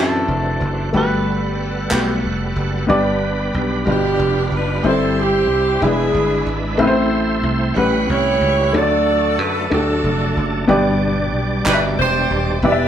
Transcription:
0.00 0.26 F#2 medium
0.00 0.96 D3 medium
0.00 0.90 E3 medium
0.00 0.90 C4 medium
0.00 0.96 C4 medium
0.00 0.90 D4 soft
0.00 0.96 E4 medium
0.00 0.90 F#4 medium
0.00 0.94 F#4 medium
0.00 0.97 A4 medium
0.00 0.95 D5 medium
0.00 0.79 E5 medium
0.28 0.58 F1 medium
0.61 0.91 F#1 medium
0.93 1.87 G1 medium
0.93 1.88 G2 medium
0.93 2.85 G3 medium
0.93 1.75 A3 medium
0.93 2.85 B3 medium
0.93 1.76 F#4 medium
0.93 1.76 G4 medium
0.93 2.85 A4 medium
0.93 1.77 B4 medium
0.93 2.86 F#5 soft
0.97 2.22 B4 medium
1.90 2.26 B1 medium
1.90 2.73 A3 medium
1.90 2.73 F#4 medium
1.90 2.74 G4 medium
1.90 2.74 B4 medium
1.90 clap medium
2.24 2.54 F1 medium
2.56 2.86 F#1 medium
2.87 3.50 G1 medium
2.87 3.82 G2 medium
2.87 3.85 G3 medium
2.87 3.70 B3 medium
2.87 3.87 B3 medium
2.87 3.71 D4 medium
2.87 3.85 D4 medium
2.87 3.71 G4 medium
2.87 2.96 A4 medium
2.87 3.71 D5 medium
2.96 3.90 B4 medium
3.54 3.84 B1 medium
3.85 4.16 G1 medium
3.85 4.80 B2 medium
3.85 4.68 G3 medium
3.85 4.83 G3 medium
3.85 4.81 B3 medium
3.85 4.68 D4 soft
3.85 4.84 D4 soft
3.85 4.81 D4 medium
3.85 4.83 F4 soft
3.85 4.69 F4 soft
3.85 3.93 A#4 soft
3.85 4.69 B4 medium
3.91 4.49 G4 medium
3.91 4.87 B4 medium
4.19 4.49 F1 medium
4.52 4.81 F#1 medium
4.52 4.85 B4 medium
4.83 5.49 G1 medium
4.83 5.78 G2 medium
4.83 5.65 G3 medium
4.83 5.81 G3 medium
4.83 5.81 C4 medium
4.83 5.66 C4 medium
4.83 5.18 C4 medium
4.83 4.90 D#4 soft
4.83 5.66 E4 medium
4.83 5.18 E4 medium
4.83 5.18 A4 medium
4.83 5.81 C5 medium
4.83 5.66 C5 medium
4.90 5.79 E4 medium
5.19 5.79 C4 medium
5.19 5.79 E4 medium
5.19 5.83 G4 medium
5.49 5.79 C2 medium
5.80 6.12 E1 medium
5.80 6.75 E3 medium
5.80 6.78 G#3 medium
5.80 6.63 G#3 medium
5.80 6.76 B3 medium
5.80 6.79 D4 soft
5.80 6.63 D4 medium
5.80 6.76 E4 soft
5.80 6.64 E4 medium
5.80 6.56 G#4 medium
5.80 6.78 B4 medium
5.80 6.64 B4 medium
5.84 6.76 D4 medium
6.14 6.44 G1 medium
6.46 6.76 G#1 medium
6.77 7.40 A1 loud
6.77 7.73 A2 medium
6.77 7.76 A3 medium
6.77 7.60 A3 medium
6.77 7.75 C4 medium
6.77 7.61 C4 medium
6.77 7.76 E4 medium
6.77 7.61 E4 medium
6.77 6.86 B4 medium
6.77 7.75 C5 medium
6.87 7.65 C5 medium
7.43 7.73 C2 medium
7.74 8.06 A1 medium
7.74 8.70 A2 medium
7.74 8.73 G3 medium
7.74 8.58 G3 medium
7.74 8.73 C#4 soft
7.74 8.58 C#4 medium
7.74 8.09 E4 medium
7.74 8.09 G4 medium
7.74 8.73 B4 medium
7.74 8.07 B4 medium
7.74 8.73 F#5 soft
7.74 8.59 F#5 medium
7.79 8.59 B4 medium
8.09 8.39 C2 medium
8.09 8.71 E4 medium
8.09 8.71 G4 medium
8.09 8.74 C#5 loud
8.41 8.71 C#2 medium
8.73 9.39 D2 medium
8.73 9.67 D3 medium
8.73 10.65 F#3 medium
8.73 9.55 A3 medium
8.73 10.65 A3 medium
8.73 9.56 D4 medium
8.73 10.65 D4 soft
8.73 9.56 F#4 medium
8.73 9.68 F#4 medium
8.73 10.65 A4 medium
8.73 9.68 A4 medium
8.73 8.81 C#5 medium
8.73 9.36 D5 medium
8.82 9.60 D5 medium
9.39 9.69 F#2 medium
9.39 9.72 B4 medium
9.70 10.01 D2 medium
9.70 10.52 A3 medium
9.70 10.53 D4 medium
9.70 10.66 D4 soft
9.70 10.53 F#4 medium
9.70 10.66 F#4 soft
9.70 9.79 G4 soft
9.70 10.46 A4 medium
9.79 10.57 A4 medium
10.04 10.34 F1 medium
10.37 10.66 F#1 medium
10.67 11.33 G1 medium
10.67 11.62 G2 medium
10.67 12.59 B2 medium
10.67 12.59 G3 medium
10.67 11.50 B3 medium
10.67 12.59 D4 medium
10.67 11.50 D4 medium
10.67 11.50 G4 medium
10.67 12.59 D5 medium
10.67 11.51 D5 medium
11.33 11.63 B1 medium
11.65 11.96 G1 medium
11.65 12.47 B2 medium
11.65 12.48 D4 medium
11.65 12.48 G4 medium
11.65 11.82 B4 medium
11.65 11.73 D5 medium
11.65 clap medium
11.74 12.52 E5 medium
11.99 12.28 E1 medium
11.99 12.60 G4 medium
11.99 12.60 C5 medium
12.30 12.61 D#1 medium
12.62 12.88 E1 loud
12.62 12.88 E3 medium
12.62 12.70 F#3 soft
12.62 12.88 B3 medium
12.62 12.88 E4 medium
12.62 12.88 G4 medium
12.62 12.88 B4 medium
12.62 12.88 D5 medium
12.62 12.71 D5 medium
12.66 12.88 G3 medium
12.66 12.88 B4 medium
12.72 12.88 E5 medium

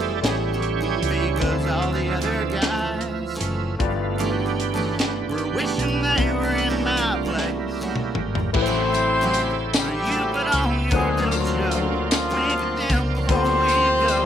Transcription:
0.00 0.20 F1 medium
0.00 0.20 G3 soft
0.00 0.23 G3 medium
0.00 0.20 A3 soft
0.00 0.21 E4 medium
0.00 0.23 F4 medium
0.00 0.19 G4 soft
0.00 0.19 A4 soft
0.00 0.24 A4 medium
0.00 0.12 C5 medium
0.00 0.20 E5 medium
0.17 0.24 D5 medium
0.22 0.99 A1 medium
0.22 1.38 A2 medium
0.22 1.38 G3 soft
0.22 1.42 A3 medium
0.22 1.38 C#4 soft
0.22 1.39 E4 soft
0.22 0.61 E4 medium
0.22 1.42 G4 soft
0.22 0.61 G4 medium
0.22 0.59 C#5 medium
0.22 1.42 C#5 medium
0.22 snare loud
0.22 closed hi-hat medium
0.60 1.38 E4 medium
0.60 1.38 G4 medium
0.60 1.43 C#5 medium
0.60 closed hi-hat soft
1.02 1.39 C#2 medium
1.02 closed hi-hat medium
1.39 3.36 D2 medium
1.39 2.57 D3 soft
1.39 3.75 F3 soft
1.39 3.75 C4 medium
1.39 2.57 C4 soft
1.39 2.56 D4 soft
1.39 3.75 E4 soft
1.39 3.76 F4 soft
1.39 2.56 A4 medium
1.39 3.76 D5 medium
1.39 3.75 E5 medium
1.39 kick medium
1.39 closed hi-hat medium
1.82 closed hi-hat soft
2.22 closed hi-hat medium
2.62 snare medium
2.62 closed hi-hat medium
3.01 closed hi-hat soft
3.40 3.77 F#1 medium
3.40 closed hi-hat medium
3.79 5.74 G1 medium
3.79 4.95 G2 medium
3.79 4.32 A3 soft
3.79 6.13 B3 medium
3.79 4.19 B3 soft
3.79 6.13 F4 medium
3.79 4.33 F4 medium
3.79 6.14 G4 medium
3.79 6.14 D5 medium
3.79 kick medium
3.79 closed hi-hat medium
4.20 4.98 B3 soft
4.20 4.99 D4 medium
4.20 4.95 G4 medium
4.20 closed hi-hat soft
4.60 closed hi-hat medium
4.99 6.14 B3 medium
4.99 6.14 D4 medium
4.99 6.14 G4 medium
4.99 snare medium
4.99 closed hi-hat medium
5.38 closed hi-hat soft
5.78 6.14 B1 medium
5.78 closed hi-hat medium
6.15 8.12 C2 medium
6.15 7.32 C3 medium
6.15 7.31 G3 medium
6.15 7.31 A#3 medium
6.15 8.50 C4 medium
6.15 7.31 D4 soft
6.15 6.92 E4 medium
6.15 8.51 E4 medium
6.15 8.51 A#4 soft
6.15 kick medium
6.15 closed hi-hat medium
6.19 8.52 D5 medium
6.58 closed hi-hat soft
6.94 7.36 F4 medium
6.94 closed hi-hat medium
7.35 8.51 G3 soft
7.35 8.50 A#3 soft
7.35 8.20 E4 medium
7.35 snare soft
7.96 mid tom medium
8.15 8.52 G#1 medium
8.15 mid tom medium
8.35 floor tom medium
8.53 10.48 A1 medium
8.53 9.69 A2 medium
8.53 10.87 A3 medium
8.53 9.70 C4 loud
8.53 10.87 E4 medium
8.53 9.70 E4 medium
8.53 10.88 G4 medium
8.53 9.70 G4 medium
8.53 10.90 A4 medium
8.53 8.62 B4 medium
8.53 9.70 C5 loud
8.53 10.89 E5 medium
8.53 10.89 G5 medium
8.53 13.24 C6 medium
8.53 kick loud
8.53 crash medium
8.62 10.92 C5 medium
8.94 closed hi-hat soft
8.94 tambourine medium
9.33 closed hi-hat soft
9.33 tambourine soft
9.74 10.54 G3 medium
9.74 10.89 C4 medium
9.74 10.89 E4 medium
9.74 10.54 G4 medium
9.74 snare loud
9.74 closed hi-hat medium
9.74 tambourine medium
10.12 closed hi-hat soft
10.52 10.89 C#2 medium
10.52 closed hi-hat medium
10.52 tambourine soft
10.91 12.85 D2 medium
10.91 12.07 D3 medium
10.91 11.30 G#3 medium
10.91 13.24 A#3 medium
10.91 14.24 A#3 medium
10.91 13.25 D4 medium
10.91 10.99 F4 soft
10.91 12.07 F4 medium
10.91 11.30 G#4 medium
10.91 13.26 C5 medium
10.91 13.26 D5 medium
10.91 13.26 F5 medium
10.91 kick loud
10.91 closed hi-hat medium
10.95 11.32 C4 medium
11.00 13.29 F#3 medium
11.31 12.06 F#3 medium
11.31 12.10 A#3 medium
11.31 12.10 C4 medium
11.31 12.06 F#4 loud
11.31 closed hi-hat soft
11.31 tambourine medium
11.71 closed hi-hat soft
11.71 tambourine soft
12.08 12.98 F3 medium
12.08 13.25 A#3 medium
12.08 13.25 C4 medium
12.08 12.98 F4 loud
12.08 snare loud
12.08 closed hi-hat medium
12.08 tambourine medium
12.50 closed hi-hat soft
12.89 13.26 C#2 medium
12.89 kick medium
12.89 closed hi-hat soft
12.89 tambourine soft
13.27 14.24 D2 medium
13.27 14.24 D3 medium
13.27 14.24 A#3 medium
13.27 14.24 C4 loud
13.27 14.24 F4 medium
13.27 14.24 G4 medium
13.27 14.24 A4 medium
13.27 14.24 C5 loud
13.27 14.24 F5 medium
13.27 14.24 A5 medium
13.27 14.24 C6 medium
13.27 kick loud
13.27 closed hi-hat medium
13.32 14.24 C5 medium
13.68 closed hi-hat soft
13.68 tambourine medium
14.08 closed hi-hat soft
14.08 tambourine medium

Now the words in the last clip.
Because all the other guys were wishing they were in my place. You put on your little show. Wink at them before we go.